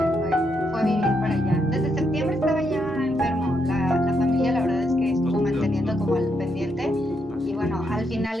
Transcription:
Already playing: E2 B2 E3 E4 F#4
0.00 E5
0.13 G#4
0.32 E4 F#5
0.59 F#4
0.82 G#3
1.03 C2 G5
1.28 G2
1.51 D#3
1.75 G4
2.00 D#4
2.20 C5
2.42 D#4 D#5
2.70 G4
2.95 C4
3.19 F2 G#5
3.47 C3
3.68 F3
3.91 F4 F5
4.17 C4
4.39 C5
4.64 F4
4.89 C4
5.12 F3
5.34 C#2 G#4
5.61 G#2
5.85 F3
6.08 F4 A#4
6.32 C#4
6.60 F4
6.83 C#4 G#4
7.11 F4
7.35 C#4
7.60 E2 F#4
7.89 B2
8.16 F#3

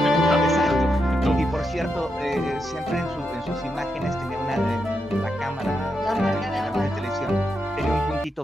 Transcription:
Already playing: D2 D3 F3 D4 F4 D5
0.14 E2 E3
0.70 C2 C3
0.99 F4
1.22 A3 C4 F4 A4
1.26 F1 F2 C4 F5 C6
1.53 C4 D5 F5 C6
1.81 F1 F2 C4 C5 F5 C6
1.95 A#4
2.09 C4 A4 F5 C6
2.33 E2 C4
2.37 E1 E2 C4 G4 G5 C6
2.51 A4
2.64 C4 G4 G5 C6
2.87 A3 C4 F4
2.91 F1 F2 C4 F4 F5 A5
3.06 E4
3.19 C4 D4 F5 A5
3.47 F1 F2 C4 F5 A5
3.62 D4
3.74 C4 E4 F5 A5
4.01 F1 F2 C4 F4 F5 A5
4.29 C4 A4 F5 A5
4.52 A#3 D4
4.56 G1 G2 A#3 A#4 D5 G5
4.83 A#3 D5 E5 G5
5.10 G1 G2 A#3 D5 G5
5.25 C5
5.37 A#3 A#4 D5 G5
5.60 A3 D4
5.64 F#1 F#2 D4 A4 D5 A5
5.79 A#4
5.92 D4 A4 D5 A5
6.15 A#3 D4
6.19 G1 G2 G4 D5 A#5
6.34 F4
6.47 D4 E4 D5 A#5
6.74 G1 G2 D4 D5 A#5
6.89 E4
7.01 D4 F4 D5 A#5
7.28 G1 G2 D4 G4 D5 A#5
7.56 D4 F4 D5 A#5
7.79 D2 A3 D4 F4 F5 A5
7.84 D2 D4 A4
8.10 D4 D5 F5 A5

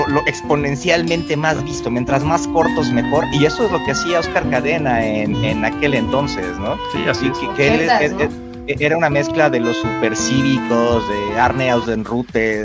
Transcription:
Already playing: A5
0.07 G2 F4
0.44 B3
0.61 D3
0.97 B3
1.07 D4
1.18 G2
1.53 F4
1.71 D3
2.08 D4
2.25 G2 F4
2.62 B3 A#5
2.79 B2 G5
3.03 A#5
3.15 C3
3.20 A#5
3.32 D3 F#4
3.40 F5
3.57 A#5
3.69 C4 A#5
3.87 A3
3.91 F5
4.09 D5
4.24 F#4
4.43 G2 D3 B3 D4 F4
4.79 F4
4.96 G2
5.33 B4
5.50 G2 A4
5.72 G4
5.86 B3 B4
6.05 G2 B4
6.25 A4
6.41 G4
6.59 G2 B4
6.77 B4
6.96 F4 A4
7.13 G2 G4
7.33 B4
7.51 G4
7.68 G2
8.05 B3
8.22 G2
8.75 C3
9.11 E4
9.30 C3
9.64 C5
9.84 C3 A4
10.03 G4
10.20 A#3 C5
10.37 C3 C5
10.59 A4
10.75 G4
10.92 G2 B4
11.13 B4
11.29 F4 A4
11.46 G2
11.51 G4
11.68 B4

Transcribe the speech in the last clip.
exponencialmente más visto. Mientras más cortos, mejor. Y eso es lo que hacía Oscar Cadena en, aquel entonces, ¿no? Sí, así es. Era una mezcla de los supercívicos, de Arne Ausenrute,